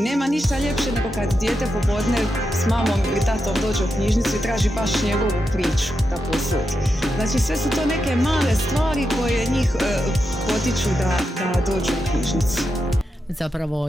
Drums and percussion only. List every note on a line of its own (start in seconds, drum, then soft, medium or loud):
0.09 closed hi-hat medium
0.27 closed hi-hat medium
0.44 kick loud
0.44 closed hi-hat loud
0.44 crash loud
0.61 closed hi-hat medium
0.70 closed hi-hat soft
0.79 snare loud
0.79 closed hi-hat loud
0.96 kick medium
0.96 closed hi-hat medium
1.05 cross-stick soft
1.13 closed hi-hat loud
1.31 kick loud
1.31 closed hi-hat medium
1.48 snare loud
1.48 closed hi-hat loud
1.57 cross-stick soft
1.65 open hi-hat medium
1.83 kick loud
1.83 closed hi-hat medium
2.00 closed hi-hat medium
2.09 closed hi-hat soft
2.17 snare loud
2.17 closed hi-hat loud
2.35 closed hi-hat medium
2.43 cross-stick medium
2.52 closed hi-hat medium
2.69 kick medium
2.69 closed hi-hat medium
2.87 snare loud
2.87 closed hi-hat medium
2.95 kick loud
2.95 cross-stick soft
2.95 closed hi-hat soft
3.04 cross-stick soft
3.04 open hi-hat medium
3.13 cross-stick soft
3.21 kick loud
3.21 closed hi-hat medium
3.39 closed hi-hat medium
3.48 closed hi-hat soft
3.56 snare loud
3.56 closed hi-hat medium
3.73 kick medium
3.73 closed hi-hat medium
3.82 cross-stick soft
3.91 closed hi-hat medium
4.08 kick loud
4.08 closed hi-hat medium
4.25 snare loud
4.25 closed hi-hat medium
4.34 cross-stick soft
4.43 open hi-hat medium
4.60 kick loud
4.60 closed hi-hat medium
4.78 closed hi-hat medium
4.86 closed hi-hat soft
4.95 snare loud
4.95 closed hi-hat medium
5.12 closed hi-hat medium
5.21 cross-stick soft
5.30 closed hi-hat medium
5.47 kick medium
5.47 closed hi-hat medium
5.64 snare loud
5.64 closed hi-hat medium
5.73 kick loud
5.73 cross-stick soft
5.73 closed hi-hat soft
5.82 cross-stick soft
5.82 open hi-hat medium
5.90 cross-stick soft
5.99 kick loud
5.99 closed hi-hat medium
6.16 closed hi-hat medium
6.25 closed hi-hat soft
6.34 snare loud
6.34 closed hi-hat medium
6.51 kick medium
6.51 closed hi-hat medium
6.60 cross-stick soft
6.68 closed hi-hat medium
6.86 kick loud
6.86 closed hi-hat medium
7.03 snare loud
7.03 closed hi-hat medium
7.12 cross-stick soft
7.20 open hi-hat medium
7.38 kick loud
7.38 closed hi-hat medium
7.55 closed hi-hat medium
7.64 closed hi-hat soft
7.72 snare loud
7.72 closed hi-hat loud
7.90 closed hi-hat medium
7.98 cross-stick soft
8.07 closed hi-hat medium
8.24 kick medium
8.24 closed hi-hat medium
8.42 snare loud
8.42 closed hi-hat medium
8.50 kick loud
8.50 cross-stick soft
8.50 closed hi-hat soft
8.59 cross-stick soft
8.59 open hi-hat medium
8.68 cross-stick soft
8.76 kick loud
8.76 closed hi-hat loud
8.94 closed hi-hat medium
9.02 closed hi-hat soft
9.11 snare loud
9.11 closed hi-hat loud
9.28 kick medium
9.28 closed hi-hat medium
9.37 cross-stick soft
9.46 closed hi-hat medium
9.63 kick loud
9.63 closed hi-hat medium
9.80 snare loud
9.80 closed hi-hat loud
9.89 cross-stick soft
9.98 open hi-hat medium
10.15 kick loud
10.15 closed hi-hat loud
10.32 closed hi-hat medium
10.41 closed hi-hat soft
10.50 snare loud
10.50 closed hi-hat loud
10.67 closed hi-hat medium
10.76 cross-stick soft
10.84 closed hi-hat loud
11.02 closed hi-hat medium
11.19 snare loud
11.19 closed hi-hat loud
11.28 cross-stick soft
11.28 closed hi-hat soft
11.36 cross-stick soft
11.36 open hi-hat medium
11.45 cross-stick soft
11.54 kick loud
11.54 closed hi-hat loud
11.71 closed hi-hat medium
11.80 closed hi-hat soft
11.89 snare loud
11.89 closed hi-hat loud
12.06 kick medium
12.06 closed hi-hat medium
12.15 cross-stick medium
12.23 closed hi-hat loud
12.41 kick loud
12.41 closed hi-hat medium
12.58 snare loud
12.58 closed hi-hat medium
12.67 cross-stick soft
12.75 open hi-hat medium
12.93 kick loud
12.93 closed hi-hat medium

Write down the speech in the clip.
nema ništa ljepše nego kad dijete popodne s mamom ili tatom dođe u knjižnicu i traži baš njegovu priču da posudi. Znači sve su to neke male stvari koje njih e, potiču da, da dođu u knjižnicu. Zapravo